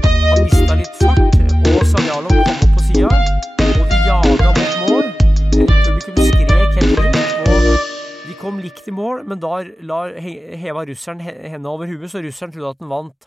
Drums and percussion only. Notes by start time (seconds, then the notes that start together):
0.04 kick, closed hi-hat
0.36 closed hi-hat
0.52 kick
0.68 closed hi-hat
0.84 closed hi-hat
1.01 closed hi-hat
1.17 kick
1.33 kick, closed hi-hat
1.49 closed hi-hat
1.65 snare, closed hi-hat
1.81 cross-stick
1.97 cross-stick, snare, closed hi-hat
2.14 closed hi-hat
2.30 kick, closed hi-hat
2.46 snare
2.62 kick, closed hi-hat
2.78 closed hi-hat
2.95 closed hi-hat
3.10 kick
3.26 closed hi-hat
3.43 closed hi-hat
3.59 cross-stick, snare, closed hi-hat
3.75 kick
3.91 closed hi-hat
4.23 snare, closed hi-hat
4.39 kick, cross-stick
4.55 cross-stick, snare, closed hi-hat
4.72 closed hi-hat
4.88 closed hi-hat
5.20 kick, closed hi-hat
5.36 closed hi-hat
5.53 closed hi-hat
5.68 kick
5.84 closed hi-hat
6.01 closed hi-hat
6.17 closed hi-hat
6.33 kick
6.49 kick, closed hi-hat
6.81 snare, closed hi-hat
6.97 cross-stick
7.13 cross-stick, snare, closed hi-hat
7.30 closed hi-hat
7.46 kick, crash